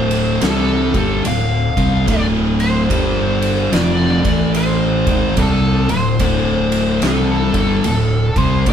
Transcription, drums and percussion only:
0.11 ride
0.41 snare, ride
0.94 kick, ride
1.25 ride
1.77 kick, ride
2.08 kick, ride
2.60 ride
2.90 kick, ride
3.42 ride
3.73 snare, ride
4.25 kick, ride
4.54 ride
5.07 kick, ride
5.37 kick, ride
5.89 ride
6.20 kick, ride
6.72 ride
7.02 snare, ride
7.54 kick, ride
7.84 ride
8.36 kick, ride
8.66 kick, ride

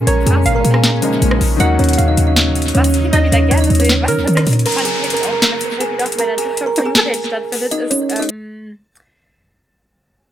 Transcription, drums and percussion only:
0.07 closed hi-hat
0.27 closed hi-hat
0.46 closed hi-hat
0.65 closed hi-hat
0.74 cross-stick
0.84 snare, closed hi-hat
1.02 closed hi-hat
1.22 closed hi-hat
1.31 cross-stick
1.41 open hi-hat
1.60 closed hi-hat
1.79 closed hi-hat
1.84 closed hi-hat
1.89 closed hi-hat
1.93 closed hi-hat
1.99 closed hi-hat
2.17 closed hi-hat
2.36 snare, closed hi-hat
2.55 closed hi-hat
2.62 closed hi-hat
2.68 closed hi-hat
2.75 closed hi-hat
2.84 closed hi-hat
2.94 closed hi-hat
3.13 closed hi-hat
3.32 closed hi-hat
3.51 closed hi-hat
3.57 closed hi-hat
3.64 closed hi-hat
3.70 closed hi-hat
3.75 closed hi-hat
3.80 closed hi-hat
3.85 closed hi-hat
3.89 snare, closed hi-hat
4.08 closed hi-hat
4.27 closed hi-hat
4.37 cross-stick, closed hi-hat
4.47 closed hi-hat, open hi-hat
4.53 closed hi-hat
4.59 closed hi-hat
4.66 closed hi-hat, crash
4.72 closed hi-hat
4.78 closed hi-hat
4.85 closed hi-hat
5.04 closed hi-hat
5.10 closed hi-hat
5.17 closed hi-hat
5.23 closed hi-hat
5.42 snare, closed hi-hat
5.61 closed hi-hat
5.81 closed hi-hat
5.99 closed hi-hat
6.06 closed hi-hat
6.12 closed hi-hat
6.19 closed hi-hat
6.38 closed hi-hat
6.57 closed hi-hat
6.76 closed hi-hat
6.95 snare, closed hi-hat
7.14 closed hi-hat
7.52 open hi-hat
7.71 closed hi-hat
7.91 closed hi-hat
8.10 closed hi-hat
8.16 closed hi-hat
8.22 closed hi-hat

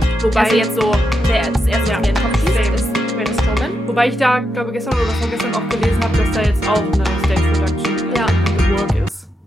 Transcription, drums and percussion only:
0.02 kick, low conga, shaker
0.19 shaker
0.32 high conga, shaker
0.50 finger snap, cross-stick, shaker
0.63 shaker
0.81 finger snap, cross-stick, high conga, shaker
0.93 kick, clap, low conga
1.12 finger snap, cross-stick, high conga, shaker
1.24 kick, low conga, shaker
1.43 high conga, shaker
1.54 kick, shaker
1.74 shaker
1.86 low conga, shaker
2.04 high conga, shaker
2.15 clap, high conga, shaker
2.34 finger snap, cross-stick, shaker
2.47 finger snap, cross-stick, low conga, shaker
2.65 shaker
2.77 high conga, shaker
2.95 finger snap, cross-stick, shaker
3.08 shaker
3.26 finger snap, cross-stick, high conga, shaker
3.38 kick, clap, low conga, shaker
3.57 finger snap, cross-stick, high conga, shaker
4.92 kick, crash, low conga, shaker
5.09 shaker
5.22 high conga, shaker
5.40 finger snap, cross-stick, shaker
5.53 shaker
5.70 finger snap, cross-stick, high conga, shaker
5.83 kick, clap, low conga
6.02 finger snap, cross-stick, high conga, shaker
6.14 kick, low conga, shaker
6.32 high conga, shaker
6.44 kick, shaker
6.63 shaker
6.75 low conga, shaker
6.93 high conga, shaker
7.05 clap, high conga, shaker
7.24 finger snap, cross-stick, shaker
7.36 low conga, shaker
7.54 shaker
7.67 high conga, shaker
7.85 finger snap, cross-stick, shaker
7.98 shaker
8.15 finger snap, cross-stick, high conga, shaker
8.28 clap, low conga
8.46 finger snap, cross-stick, high conga, shaker
8.59 kick, low conga, shaker
8.77 high conga, shaker
8.89 kick, shaker

